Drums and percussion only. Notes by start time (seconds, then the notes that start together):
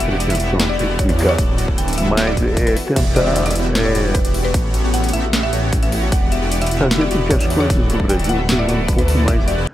0.00 closed hi-hat
0.20 closed hi-hat
0.30 closed hi-hat
0.35 closed hi-hat
0.40 closed hi-hat
0.60 snare, closed hi-hat
0.79 closed hi-hat
0.99 kick, closed hi-hat
1.09 closed hi-hat
1.19 open hi-hat
1.38 kick, closed hi-hat
1.58 closed hi-hat
1.68 kick
1.78 closed hi-hat
1.88 closed hi-hat
1.93 closed hi-hat
1.98 closed hi-hat
2.17 snare, closed hi-hat
2.37 kick, closed hi-hat
2.57 kick, closed hi-hat
2.67 closed hi-hat
2.77 open hi-hat
2.96 kick, closed hi-hat, crash
3.16 closed hi-hat
3.36 closed hi-hat
3.46 closed hi-hat
3.51 closed hi-hat
3.56 closed hi-hat
3.75 snare, closed hi-hat
3.95 closed hi-hat
4.15 kick, closed hi-hat
4.25 closed hi-hat
4.34 open hi-hat
4.54 kick, closed hi-hat
4.74 closed hi-hat
4.94 closed hi-hat
5.04 closed hi-hat
5.09 closed hi-hat
5.13 closed hi-hat
5.33 snare, closed hi-hat
5.53 closed hi-hat
5.73 kick, closed hi-hat
5.83 closed hi-hat
5.92 open hi-hat
6.12 kick, closed hi-hat
6.32 closed hi-hat
6.52 closed hi-hat
6.62 closed hi-hat
6.67 closed hi-hat
6.71 closed hi-hat
6.91 snare, closed hi-hat
7.11 closed hi-hat
7.31 kick, closed hi-hat
7.41 closed hi-hat
7.50 open hi-hat
7.70 kick, closed hi-hat
7.90 closed hi-hat
8.00 kick
8.09 closed hi-hat
8.19 closed hi-hat
8.24 closed hi-hat
8.29 closed hi-hat
8.49 snare, closed hi-hat
8.69 closed hi-hat
8.88 kick, closed hi-hat
8.98 closed hi-hat
9.08 open hi-hat
9.28 kick, closed hi-hat
9.48 closed hi-hat